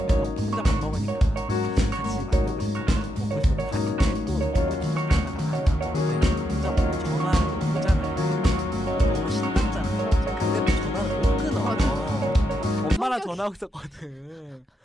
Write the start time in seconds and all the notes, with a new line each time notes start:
Already playing: F#3 A#3 C#4 F4 D#5 F#5
0.09 G#1 F#3 A#3 C#4 D#4 F#4 A#4 C#5, kick, closed hi-hat, muted conga
0.24 muted clean electric guitar stroke, closed hi-hat
0.36 G#2, muted clean electric guitar stroke, open hi-hat, muted conga
0.52 F#4 A#4 C#5, closed hi-hat
0.65 G#1 F#4 A#4 C#5, kick, snare, closed hi-hat, high conga
0.80 muted clean electric guitar stroke, closed hi-hat
0.92 G#2, muted clean electric guitar stroke, open hi-hat, muted conga
1.08 F#4 A#4 C#5, closed hi-hat
1.20 G#1, muted clean electric guitar stroke, kick, closed hi-hat, muted conga
1.36 F#4 A#4 C#5, closed hi-hat
1.49 G#2 F#3 A#3 C#4 F#4, muted clean electric guitar stroke, open hi-hat
1.64 muted clean electric guitar stroke, closed hi-hat
1.76 G#1, muted clean electric guitar stroke, kick, snare, closed hi-hat, high conga
1.92 F#4 A#4 C#5, closed hi-hat
2.04 G1 F#4 A#4 C#5, open hi-hat, high conga
2.20 muted clean electric guitar stroke, closed hi-hat
2.32 G#1 F#3 A#3 C#4 D#4 F#4 A#4 C#5, kick, closed hi-hat, muted conga
2.47 muted clean electric guitar stroke, closed hi-hat
2.59 G#2, muted clean electric guitar stroke, open hi-hat, muted conga
2.75 F#4 A#4 C#5, closed hi-hat
2.87 G#1 F#4 A#4 C#5, kick, snare, closed hi-hat, high conga
3.03 muted clean electric guitar stroke, closed hi-hat
3.16 G#2, muted clean electric guitar stroke, open hi-hat, muted conga
3.31 F#4 A#4 C#5, closed hi-hat, low conga
3.43 G#1, muted clean electric guitar stroke, kick, closed hi-hat, muted conga, low conga
3.58 F#4 A#4 C#5, closed hi-hat
3.71 G#2 F#3 A#3 C#4 D#4, open hi-hat
3.87 muted clean electric guitar stroke, closed hi-hat
3.98 G#1 F#4 A#4 C#5, kick, snare, closed hi-hat, high conga
4.14 muted clean electric guitar stroke, closed hi-hat, high conga
4.26 D2, muted clean electric guitar stroke, open hi-hat, high conga
4.41 F#4 A#4 C#5, closed hi-hat
4.52 D#2 D#3 F#3 A#3 C#4 D#4 F#4 C#5, kick, closed hi-hat, muted conga
4.57 F4
4.69 muted clean electric guitar stroke, closed hi-hat
4.81 D#3, muted clean electric guitar stroke, open hi-hat, muted conga
4.97 D#4 F#4 C#5, closed hi-hat
5.09 D#2 D#4 F#4 C#5, kick, snare, closed hi-hat, high conga
5.26 muted clean electric guitar stroke, closed hi-hat
5.38 D#3, muted clean electric guitar stroke, open hi-hat, muted conga
5.53 D#4 F#4 C#5, closed hi-hat
5.66 D#2, muted clean electric guitar stroke, kick, closed hi-hat, muted conga
5.81 D#4 F#4 C#5, closed hi-hat
5.93 D#3 F#3 A#3 C#4 G#4, muted clean electric guitar stroke, open hi-hat
6.09 muted clean electric guitar stroke, closed hi-hat
6.21 D#2 D#4 F#4 C#5, kick, snare, closed hi-hat, high conga
6.37 muted clean electric guitar stroke, closed hi-hat
6.49 D2, muted clean electric guitar stroke, open hi-hat, high conga
6.64 D#4 F#4 C#5, closed hi-hat
6.76 D#2 F3 A#3 C#4 D#4 F4 F#4 C#5, kick, closed hi-hat, muted conga
6.84 F#3
6.93 closed hi-hat
7.04 D#3, muted clean electric guitar stroke, open hi-hat, muted conga
7.20 D#4 F#4 C#5, closed hi-hat
7.32 D#2 D#4 F#4 C#5, kick, snare, closed hi-hat, high conga
7.48 muted clean electric guitar stroke, closed hi-hat
7.61 D#3, muted clean electric guitar stroke, open hi-hat, muted conga
7.76 D#4 F#4 C#5, closed hi-hat, low conga
7.88 D#2, muted clean electric guitar stroke, kick, closed hi-hat, low conga
8.03 D#4 F#4 C#5, closed hi-hat
8.16 D#3 F#3 A#3 C#4 F4, muted clean electric guitar stroke, open hi-hat
8.32 muted clean electric guitar stroke, closed hi-hat
8.44 D#2 D#4 F#4 C#5, kick, snare, closed hi-hat, high conga
8.59 muted clean electric guitar stroke, closed hi-hat
8.72 G1, muted clean electric guitar stroke, open hi-hat, high conga
8.87 D#4 F#4 C#5, closed hi-hat
8.99 G#1 F#3 G#3 A#3 C4 D#4 F#4 A#4 C#5, kick, closed hi-hat, muted conga
9.08 C#4
9.15 muted clean electric guitar stroke, closed hi-hat
9.28 G#2, muted clean electric guitar stroke, open hi-hat, muted conga
9.43 F#4 A#4 C#5, closed hi-hat
9.55 G#1 F#4 A#4 C#5, kick, snare, closed hi-hat, high conga
9.72 muted clean electric guitar stroke, closed hi-hat
9.84 G#2, muted clean electric guitar stroke, open hi-hat, muted conga
9.99 F#4 A#4 C#5, closed hi-hat
10.11 G#1, muted clean electric guitar stroke, kick, closed hi-hat, muted conga
10.27 F#4 A#4 C#5, closed hi-hat
10.39 G#2 F#3 A#3 C4 D#4, muted clean electric guitar stroke, open hi-hat
10.47 C#4
10.55 muted clean electric guitar stroke, closed hi-hat
10.67 G#1 F#4 A#4 C#5, kick, snare, closed hi-hat, high conga
10.83 muted clean electric guitar stroke, closed hi-hat
10.95 G1, muted clean electric guitar stroke, open hi-hat, high conga
11.10 F#4 A#4 C#5, closed hi-hat
11.23 G#1 F#3 A#3 C#4 D#4 F#4 A#4 C#5, kick, closed hi-hat, muted conga
11.38 muted clean electric guitar stroke, closed hi-hat
11.51 G#2, muted clean electric guitar stroke, open hi-hat, muted conga
11.66 F#4 A#4 C#5, closed hi-hat
11.78 G#1 F#4 A#4 C#5, kick, snare, closed hi-hat, high conga
11.94 muted clean electric guitar stroke, closed hi-hat
12.06 G#2, muted clean electric guitar stroke, open hi-hat, muted conga
12.22 F#4 A#4 C#5, closed hi-hat, low conga
12.35 G#1, muted clean electric guitar stroke, kick, closed hi-hat, muted conga, low conga
12.49 F#4 A#4 C#5, closed hi-hat
12.63 G#2 F#3 A#3 C#4 D#4, muted clean electric guitar stroke, open hi-hat
12.78 muted clean electric guitar stroke, closed hi-hat
12.90 G#1 F#4 A#4 C#5, kick, snare, closed hi-hat, high conga